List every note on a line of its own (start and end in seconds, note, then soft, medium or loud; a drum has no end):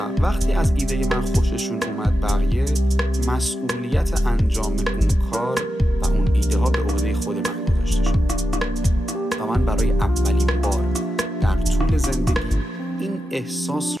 0.00 5.10 G3 medium
0.00 6.48 C4 medium
0.00 12.60 G4 medium
0.00 5.10 D5 medium
0.00 6.27 E5 medium
0.17 0.39 D1 medium
0.17 kick loud
0.41 1.33 D1 medium
0.41 shaker medium
0.64 kick loud
0.79 shaker medium
0.88 shaker medium
1.03 shaker soft
1.11 cross-stick loud
1.26 shaker soft
1.34 1.48 D1 medium
1.34 kick loud
1.34 shaker medium
1.59 shaker medium
1.82 cross-stick loud
1.82 shaker medium
2.05 2.27 D1 medium
2.05 kick loud
2.28 2.53 D1 medium
2.28 shaker medium
2.52 3.44 C2 medium
2.52 kick medium
2.67 shaker medium
2.76 shaker medium
2.91 shaker soft
2.99 cross-stick loud
3.14 shaker soft
3.23 shaker medium
3.46 shaker medium
3.69 cross-stick loud
3.69 shaker medium
3.92 4.14 D1 medium
3.92 kick loud
4.16 4.86 D1 medium
4.16 shaker medium
4.39 kick loud
4.54 shaker medium
4.63 shaker medium
4.78 shaker soft
4.85 4.99 F1 medium
4.85 cross-stick loud
5.00 5.09 G1 medium
5.00 shaker soft
5.09 13.97 F3 medium
5.09 kick loud
5.09 shaker soft
5.30 12.60 A#3 medium
5.30 cross-stick soft
5.30 shaker soft
5.34 13.97 D4 medium
5.34 6.24 A#4 medium
5.57 cross-stick loud
5.57 shaker medium
5.80 6.02 D1 medium
5.80 kick loud
5.92 10.19 D5 medium
6.04 6.28 D1 medium
6.04 shaker medium
6.27 7.19 C2 medium
6.27 kick medium
6.42 shaker medium
6.51 shaker medium
6.66 shaker soft
6.74 cross-stick loud
6.89 cross-stick soft
6.89 shaker soft
6.98 shaker soft
7.22 shaker medium
7.45 cross-stick loud
7.45 shaker medium
7.67 7.89 D1 medium
7.67 kick loud
7.90 8.83 D1 medium
7.90 shaker medium
8.06 cross-stick soft
8.14 kick loud
8.30 cross-stick medium
8.30 shaker medium
8.38 shaker medium
8.53 cross-stick soft
8.53 shaker soft
8.61 cross-stick loud
8.76 shaker soft
8.84 8.98 D1 loud
8.84 kick loud
8.84 shaker medium
9.08 cross-stick soft
9.08 shaker medium
9.15 10.04 G4 medium
9.32 cross-stick loud
9.32 shaker medium
9.55 9.77 D1 medium
9.55 kick loud
9.78 10.03 D1 medium
9.78 shaker medium
10.01 10.94 C2 medium
10.01 12.59 E5 medium
10.01 kick medium
10.09 10.99 F4 medium
10.16 shaker medium
10.25 shaker medium
10.40 shaker soft
10.48 cross-stick loud
10.63 cross-stick medium
10.63 shaker soft
10.72 shaker medium
10.95 cross-stick soft
10.95 shaker medium
11.19 cross-stick loud
11.19 shaker medium
11.42 11.64 D1 medium
11.42 kick loud
11.64 12.37 D1 medium
11.64 12.54 D4 medium
11.64 shaker medium
11.80 cross-stick medium
11.89 kick loud
12.04 cross-stick medium
12.04 shaker medium
12.13 shaker medium
12.27 kick medium
12.27 cross-stick medium
12.27 shaker soft
12.36 12.50 F1 medium
12.36 cross-stick loud
12.51 12.59 G1 medium
12.51 shaker soft
12.74 shaker soft
12.80 13.69 C4 medium
12.85 13.97 C4 medium
12.85 13.97 F4 medium
12.97 13.97 G4 medium
12.97 shaker medium
13.45 shaker medium
13.68 shaker soft
13.74 13.97 D4 medium
13.81 13.97 D5 medium
13.92 shaker medium